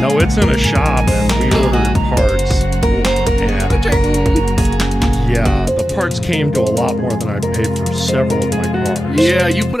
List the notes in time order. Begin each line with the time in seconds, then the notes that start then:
Already playing: A#2 C#3 F3 G#3 A#3 F4 G#4
0.00 F5
0.10 closed hi-hat
0.20 A#1 C#3 F#5, kick, closed hi-hat
0.42 A#1 A#2 D#4 A#4, kick, closed hi-hat
0.54 closed hi-hat
0.63 A#2 C#3 G#5, closed hi-hat
0.75 A#1, kick, closed hi-hat
0.86 F3, closed hi-hat
0.97 closed hi-hat
1.07 A#1 G#3 C5, kick, open hi-hat
1.29 A#3 A#4 A#5, snare, clap, closed hi-hat
1.41 closed hi-hat
1.51 A#1 G#3 G#4, kick, snare, clap, closed hi-hat
1.63 closed hi-hat
1.73 F#4 G#5
1.85 closed hi-hat
1.95 A#1 C#3 A#5, kick, closed hi-hat
2.17 F#1 F#2 F#3 A#3 F#4 C5, kick, closed hi-hat
2.29 closed hi-hat
2.38 C#3 F#5, closed hi-hat
2.51 F#1, kick, closed hi-hat
2.60 F#3, closed hi-hat
2.72 closed hi-hat
2.83 F#1 A#3 A#4, kick, closed hi-hat
3.05 C#4 C5 A#5, snare, clap, closed hi-hat
3.16 closed hi-hat
3.26 F#1 A#3 A#4, kick, closed hi-hat
3.38 closed hi-hat
3.48 G#4 F#5
3.60 closed hi-hat
3.70 F#1 C#3 G#5, kick, closed hi-hat
3.92 F#1 F#2 A#4, kick, closed hi-hat
4.04 closed hi-hat
4.14 C#3 A#5, closed hi-hat
4.26 F#1, kick, closed hi-hat
4.36 F#3, closed hi-hat
4.48 closed hi-hat
4.58 F#1 A#3 G#4, kick, closed hi-hat, open hi-hat
4.65 closed hi-hat
4.72 closed hi-hat
4.79 C#4, snare, clap, closed hi-hat
4.91 closed hi-hat
5.01 F#1 A#3, kick, snare, clap, closed hi-hat
5.13 closed hi-hat
5.35 closed hi-hat
5.45 F#1 C#3 F#4, kick, closed hi-hat
5.67 F2 C3 F3 G#3 F4 C5, closed hi-hat
5.79 closed hi-hat
5.89 C3, closed hi-hat
6.01 closed hi-hat
6.11 F3, closed hi-hat
6.23 closed hi-hat
6.33 G#3 A#4, closed hi-hat
6.55 C4 C5, closed hi-hat
6.67 closed hi-hat
6.77 G#3 A#4, closed hi-hat
6.88 closed hi-hat
6.99 G#4
7.10 closed hi-hat
7.21 C3, closed hi-hat
7.43 F2 A#4, closed hi-hat
7.54 closed hi-hat
7.64 C3, closed hi-hat
7.76 closed hi-hat
7.86 F3, closed hi-hat
7.98 closed hi-hat
8.08 G#3 C5, closed hi-hat
8.30 C4 A#4, closed hi-hat
8.42 closed hi-hat
8.52 G#3 G#4, closed hi-hat
8.64 closed hi-hat
8.74 F#4
8.86 closed hi-hat
8.96 C3, closed hi-hat
9.18 F2 C5, closed hi-hat
9.29 closed hi-hat
9.39 C3, closed hi-hat
9.51 closed hi-hat
9.62 F3, closed hi-hat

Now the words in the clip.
no it's in a shop and we ordered parts Oh. and Ching. Yeah, the parts Hmm. came to a lot more than I've paid for several of my cars. Yeah, you put